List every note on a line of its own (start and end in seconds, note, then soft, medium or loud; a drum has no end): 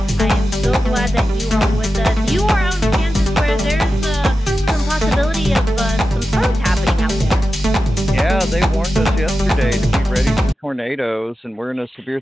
0.08 0.19 G1 loud
0.08 mid tom medium
0.08 open hi-hat medium
0.08 shaker medium
0.20 0.30 G1 medium
0.20 0.26 A3 loud
0.20 closed hi-hat medium
0.20 shaker soft
0.30 0.34 G3 medium
0.30 kick loud
0.30 clap loud
0.30 closed hi-hat medium
0.30 ride medium
0.30 shaker soft
0.52 0.63 G1 loud
0.52 0.56 G3 medium
0.52 open hi-hat loud
0.52 shaker medium
0.63 0.74 G1 medium
0.63 0.73 G3 medium
0.63 closed hi-hat medium
0.63 mid tom medium
0.63 shaker soft
0.74 kick loud
0.74 clap loud
0.74 closed hi-hat medium
0.74 ride medium
0.74 shaker soft
0.85 0.92 A3 loud
0.96 1.07 G1 loud
0.96 1.00 G3 medium
0.96 open hi-hat medium
0.96 shaker medium
1.07 1.18 G1 medium
1.07 closed hi-hat medium
1.07 shaker soft
1.18 1.22 G3 medium
1.18 kick loud
1.18 clap loud
1.18 closed hi-hat medium
1.18 mid tom medium
1.18 ride medium
1.18 shaker soft
1.29 1.39 G3 medium
1.40 1.50 G1 loud
1.40 open hi-hat loud
1.40 shaker medium
1.51 1.62 G1 medium
1.51 1.58 A3 loud
1.51 closed hi-hat medium
1.51 shaker soft
1.62 1.66 G3 medium
1.62 kick loud
1.62 clap loud
1.62 closed hi-hat medium
1.62 ride medium
1.62 shaker soft
1.73 mid tom medium
1.84 1.94 G1 loud
1.84 1.88 G3 medium
1.84 open hi-hat medium
1.84 shaker medium
1.95 2.05 G1 medium
1.95 2.05 G3 medium
1.95 closed hi-hat medium
1.95 shaker soft
2.06 kick loud
2.06 clap loud
2.06 closed hi-hat medium
2.06 ride medium
2.06 shaker soft
2.16 2.23 A3 loud
2.27 2.38 G1 loud
2.27 2.31 G3 medium
2.27 mid tom medium
2.27 open hi-hat loud
2.27 shaker medium
2.38 2.49 G1 medium
2.38 closed hi-hat medium
2.38 shaker soft
2.49 2.53 G3 medium
2.49 kick loud
2.49 clap loud
2.49 closed hi-hat medium
2.49 ride medium
2.49 shaker soft
2.60 2.70 G3 medium
2.71 2.82 G1 loud
2.71 open hi-hat medium
2.71 shaker medium
2.82 2.93 G1 medium
2.82 2.89 A3 loud
2.82 closed hi-hat medium
2.82 mid tom medium
2.82 shaker soft
2.93 2.97 G3 medium
2.93 kick loud
2.93 clap loud
2.93 closed hi-hat medium
2.93 ride medium
2.93 shaker soft
3.15 3.25 G1 medium
3.15 3.19 G3 medium
3.15 kick medium
3.15 open hi-hat loud
3.15 shaker medium
3.26 3.37 G1 medium
3.26 3.36 G3 medium
3.26 closed hi-hat medium
3.26 shaker soft
3.37 kick loud
3.37 clap loud
3.37 closed hi-hat medium
3.37 mid tom medium
3.37 ride medium
3.37 shaker soft
3.48 3.55 A3 loud
3.59 3.69 G1 loud
3.59 3.63 G3 medium
3.59 open hi-hat medium
3.59 shaker medium
3.70 3.80 G1 medium
3.70 closed hi-hat medium
3.70 shaker soft
3.81 3.85 G3 medium
3.81 kick loud
3.81 clap loud
3.81 closed hi-hat medium
3.81 ride medium
3.81 shaker soft
3.92 4.02 G3 medium
3.92 mid tom medium
4.03 4.13 G1 loud
4.03 4.13 G4 medium
4.03 open hi-hat loud
4.03 shaker medium
4.14 4.24 G1 medium
4.14 closed hi-hat medium
4.14 shaker soft
4.25 4.29 A3 medium
4.25 kick loud
4.25 clap loud
4.25 closed hi-hat medium
4.25 ride medium
4.25 shaker soft
4.46 4.57 G1 loud
4.46 4.53 G4 loud
4.46 mid tom medium
4.46 open hi-hat medium
4.46 shaker medium
4.57 4.68 G1 medium
4.57 closed hi-hat medium
4.57 shaker soft
4.68 4.72 G3 medium
4.68 kick loud
4.68 clap loud
4.68 closed hi-hat medium
4.68 crash loud
4.68 shaker soft
4.79 4.89 G3 medium
4.79 closed hi-hat medium
4.90 5.01 G1 loud
4.90 open hi-hat loud
4.90 ride medium
4.90 shaker medium
5.01 5.12 G1 medium
5.01 5.08 A3 loud
5.01 closed hi-hat medium
5.01 shaker soft
5.12 5.16 G3 medium
5.12 kick loud
5.12 clap loud
5.12 closed hi-hat loud
5.12 shaker soft
5.23 closed hi-hat medium
5.34 5.44 G1 loud
5.34 5.38 G3 medium
5.34 open hi-hat loud
5.34 ride medium
5.34 shaker medium
5.45 5.56 G1 medium
5.45 5.55 G3 medium
5.45 closed hi-hat medium
5.45 mid tom medium
5.45 shaker soft
5.56 kick loud
5.56 clap loud
5.56 closed hi-hat loud
5.56 shaker soft
5.67 5.74 A3 loud
5.67 closed hi-hat medium
5.78 5.88 G1 loud
5.78 5.82 G3 medium
5.78 open hi-hat loud
5.78 ride medium
5.78 shaker medium
5.89 6.00 G1 medium
5.89 closed hi-hat medium
5.89 shaker soft
6.00 6.04 G3 medium
6.00 kick loud
6.00 clap loud
6.00 open hi-hat medium
6.00 shaker soft
6.11 6.21 G3 medium
6.11 closed hi-hat medium
6.11 mid tom medium
6.22 6.32 G1 loud
6.22 open hi-hat loud
6.22 ride medium
6.22 shaker medium
6.33 6.43 G1 medium
6.33 6.39 A3 loud
6.33 closed hi-hat medium
6.33 mid tom medium
6.33 shaker soft
6.43 6.48 G3 medium
6.43 kick loud
6.43 clap loud
6.43 closed hi-hat loud
6.43 shaker soft
6.55 closed hi-hat medium
6.65 6.76 G1 loud
6.65 6.70 G3 medium
6.65 kick medium
6.65 open hi-hat loud
6.65 ride medium
6.65 shaker medium
6.77 6.87 G1 medium
6.77 6.86 G3 medium
6.77 closed hi-hat medium
6.77 shaker soft
6.87 kick loud
6.87 clap loud
6.87 closed hi-hat loud
6.87 shaker soft
6.98 7.05 A3 loud
6.98 closed hi-hat medium
7.09 7.20 G1 loud
7.09 7.13 G3 medium
7.09 open hi-hat loud
7.09 ride medium
7.09 shaker medium
7.20 7.31 G1 medium
7.20 closed hi-hat medium
7.20 mid tom medium
7.20 shaker soft
7.31 7.35 G3 medium
7.31 kick loud
7.31 clap loud
7.31 closed hi-hat loud
7.31 shaker soft
7.42 7.52 G3 medium
7.42 closed hi-hat medium
7.53 7.64 G1 loud
7.53 open hi-hat loud
7.53 ride medium
7.53 shaker medium
7.64 7.75 G1 medium
7.64 7.71 A3 loud
7.64 closed hi-hat medium
7.64 shaker soft
7.75 7.79 G3 medium
7.75 kick loud
7.75 clap loud
7.75 closed hi-hat loud
7.75 shaker soft
7.86 closed hi-hat medium
7.86 mid tom medium
7.97 8.07 G1 loud
7.97 8.01 G3 medium
7.97 open hi-hat loud
7.97 ride medium
7.97 shaker medium
8.08 8.19 G1 medium
8.08 8.18 G3 medium
8.08 closed hi-hat medium
8.08 mid tom medium
8.08 shaker soft
8.19 kick loud
8.19 clap loud
8.19 closed hi-hat loud
8.19 shaker soft
8.30 8.36 A3 loud
8.30 closed hi-hat medium
8.41 8.51 G1 loud
8.41 8.45 G3 medium
8.41 open hi-hat loud
8.41 ride medium
8.41 shaker medium
8.52 8.62 G1 medium
8.52 closed hi-hat medium
8.52 shaker soft
8.63 8.67 G3 medium
8.63 kick loud
8.63 clap loud
8.63 closed hi-hat medium
8.63 shaker soft
8.74 8.84 G3 medium
8.74 closed hi-hat medium
8.84 8.95 G1 loud
8.84 open hi-hat loud
8.84 ride medium
8.84 shaker medium
8.95 9.06 G1 medium
8.95 9.02 A3 loud
8.95 closed hi-hat medium
8.95 mid tom medium
8.95 shaker soft
9.06 9.10 G3 medium
9.06 kick loud
9.06 clap loud
9.06 closed hi-hat loud
9.06 shaker soft
9.17 closed hi-hat medium
9.28 9.39 G1 loud
9.28 9.32 G3 medium
9.28 open hi-hat loud
9.28 ride medium
9.28 shaker medium
9.39 9.50 G1 medium
9.39 9.49 G3 medium
9.39 closed hi-hat medium
9.39 shaker soft
9.50 kick loud
9.50 clap loud
9.50 open hi-hat medium
9.50 shaker soft
9.61 9.68 A3 loud
9.61 closed hi-hat medium
9.61 mid tom medium
9.72 9.82 G1 loud
9.72 9.76 G3 medium
9.72 open hi-hat loud
9.72 ride medium
9.72 shaker medium
9.83 9.94 G1 medium
9.83 closed hi-hat medium
9.83 mid tom loud
9.83 shaker soft
9.94 9.98 G3 medium
9.94 kick loud
9.94 clap loud
9.94 closed hi-hat medium
9.94 shaker soft
10.05 10.15 G3 medium
10.05 closed hi-hat medium
10.16 10.26 G1 loud
10.16 kick medium
10.16 open hi-hat loud
10.16 ride medium
10.16 shaker medium
10.27 10.37 G1 medium
10.27 10.33 A3 loud
10.27 closed hi-hat medium
10.27 mid tom medium
10.27 shaker soft
10.38 10.42 G3 medium
10.38 kick loud
10.38 clap loud
10.38 closed hi-hat medium
10.38 shaker soft
10.49 closed hi-hat medium
10.49 mid tom medium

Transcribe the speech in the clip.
I am so glad that you are with us. You are out in Kansas where there's uh, some possibility of uh, some storms happening out there. Yeah, they warned us yesterday to be ready for tornadoes, and we're in a severe